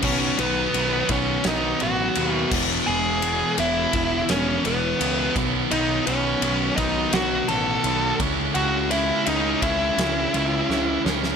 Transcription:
0.02 B1 B2 D#3 F#3 B3 C#4 D#4 C#5, kick, crash
0.39 B1 B2 D#3 F#3 B3 D#4 B4, ride
0.74 B1 B2 D#3 F#3 B3 D#4, ride
1.09 B1 B2 D#3 F#3 B3 C#4 D#4 C#5, kick, ride
1.44 B1 B2 D#3 F#3 B3 D#4, snare, ride
1.48 D#5
1.80 A1 B2 D#3 F#3 B3 D#4 F#4 F#5, ride
2.15 D#2 B2 D#3 F#3 B3 D#4, ride
2.32 E5
2.52 E1 E2 B2 E3 G#3 B3 E4, kick, snare, crash
2.87 E1 E2 B2 E3 G#3 B3 E4 G#4 G#5
3.22 E2 B2 E3 G#3 B3 E4, ride
3.58 E1 E2 B2 E3 G#3 B3 E4 E5, ride
3.93 E1 E2 B2 E3 G#3 B3 E4, kick, ride
4.29 E1 E2 B2 E3 G#3 B3 C#4 E4 C#5, snare, ride
4.65 E1 E2 B2 E3 G#3 B3 E4 B4, ride
5.00 C#2 E2 B2 E3 G#3 B3 E4, ride
5.36 B1 B2 D#3 F#3 B3 D#4, kick, snare, ride
5.71 B1 B2 D#3 F#3 B3 D#4 D#5, ride
6.07 B1 B2 D#3 F#3 B3 C#4 D#4 C#5, ride
6.42 B1 B2 D#3 F#3 B3 D#4, ride
6.76 B1 B2 D#3 F#3 B3 D#4 D#5, kick, ride
7.13 B1 B2 D#3 F#3 B3 D#4 F#4 F#5, snare, ride
7.48 A1 B2 D#3 F#3 B3 D#4 A4 A5, ride
7.84 B1 B2 D#3 F#3 B3 D#4, ride
8.20 C#2 C#3 G#3 C#4 E4, kick, snare, ride
8.55 C#2 C#3 G#3 C#4 E4 F#4 F#5, ride
8.91 C#3 G#3 C#4 E4 E5, ride
9.26 C#2 C#3 G#3 C#4 D#4 E4 D#5, ride
9.62 C#2 C#3 G#3 C#4 E4 E5, kick, ride
9.98 C#2 C#3 G#3 C#4 E4, snare, ride
10.34 C#2 C#3 G#3 C#4 E4, ride
10.69 C#2 C#3 G#3 C#4 E4, snare
11.05 C#2 C#3 G#3 C#4 E4, snare
11.23 snare

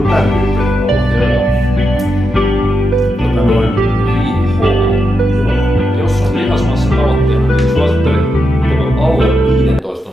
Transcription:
0.04 G1 G2 B3 G4
0.09 D4
0.33 G1
0.60 B4
0.89 B1 D5
1.19 G2 F#3 B3 D4
1.48 B1
1.75 G2 F#3 B3 D4
2.05 F#1
2.33 G1 G2 F3 B3 D4 G4
2.62 G1
2.92 B4
3.19 B1 F3 B3 D4
3.48 G2 F3 B3 D4 A4
3.77 A1 G4
4.05 G2 F3 B3 D4
4.34 F1
4.62 G1 G2 F3 B3 D4 G4
4.90 G1
5.19 B4
5.47 B1 F3 B3 D4 B4
5.76 G2 F3 B3 D4
6.04 G1
6.33 G2 F3 B3 D4
6.48 G1
6.62 A1
6.77 B1
6.90 C2 C3 G3 A3 E4 G4
7.19 C2
7.49 B4
7.75 E2 G3 A3 E4
8.04 C3 G3 A3 E4 A4
8.33 D2 G4
8.61 C3 G3 A3 E4
8.90 B1
9.19 C2 C3 G3 A3 E4 A4
9.48 C2

